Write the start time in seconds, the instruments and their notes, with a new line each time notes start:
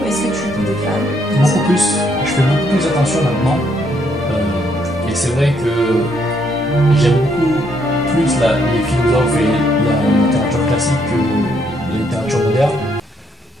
Already playing: cello section D#2
0.02 viola section G3 D#4, violin section A#4 D#5
0.29 viola section D#3 A#3, violin section G4 D5 D#5
0.56 double bass section G#1, cello section G#2, viola section G#3 D#4, violin section C5
0.83 viola section D#3 C4, violin section G#4 D5 D#5
1.10 viola section G#3 D#4, violin section C5 D#5
1.38 viola section D#3 C4, violin section G#4 D#5 A#5
1.65 viola section G#3 D#4, violin section C5 G#5
1.91 viola section D#3 C4, violin section G#4 D#5
2.07 violin section G5
2.19 double bass section D#2, cello section D#2, viola section D#3 C4, violin section D#4 C5 F5
2.47 viola section G3 D#4, violin section G4 D#5
2.74 viola section D#3 C4, violin section D#4 C5 D5
3.01 viola section G3 D#4, violin section G4 C5 D#5
3.16 violin section D#5
3.29 double bass section E1, cello section E2, viola section E3 C4, violin section E4 A#4 C5
3.58 viola section G3 A#3, violin section G4 C5
3.74 violin section E5
3.87 double bass section F1, cello section F2, viola section D3 A#3, violin section F4 A#4 D5
4.16 viola section F3 D4, violin section D4 D5
4.43 viola section D3 A#3, violin section F4 A#4
4.72 viola section F3 D4, violin section D4 D5
5.01 viola section A3, violin section F4 C5
5.29 viola section F3 C4, violin section C4 A4
5.58 double bass section A#1, cello section A#2, viola section F4, violin section A#4 D5 F5
6.02 viola section D#4
6.14 viola section D4, violin section F5 A#5
6.42 violin section G5
6.69 double bass section D2, cello section D3, viola section F4, violin section D5
7.13 viola section G4
7.25 double bass section C2, cello section C3, viola section F4, violin section A4 F5
7.68 viola section D#4
7.80 viola section D4, violin section F5
8.24 viola section C4
8.34 viola section D#4, violin section C5 D#5
8.88 cello section D2, double bass section D2, viola section F4, violin section A#4 D5
9.32 viola section D#4
9.45 viola section D4
9.51 viola section D#4
9.58 viola section D4
9.87 viola section D4
9.99 double bass section D#2, cello section D#2, viola section C4, violin section A#4 D#5 G5
10.42 viola section D4
10.55 double bass section F1, cello section F2, viola section D4, violin section A4 C5 F5
11.11 viola section C4, violin section A5
11.56 violin section G5
11.67 violin section F5
12.23 double bass section G#1, cello section G#2, viola section G#4, violin section G#4 F5 G#5
12.52 violin section C5 F5 G#5
12.67 viola section G4
12.80 double bass section G#1, cello section G#2, viola section F4, violin section G#4 F5 G#5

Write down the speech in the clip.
Est-ce que tu lis des femmes? Beaucoup plus. Je fais beaucoup plus attention maintenant. Euh, et c'est vrai que j'aime beaucoup plus la- les philosophes et la littérature classique que la littérature moderne.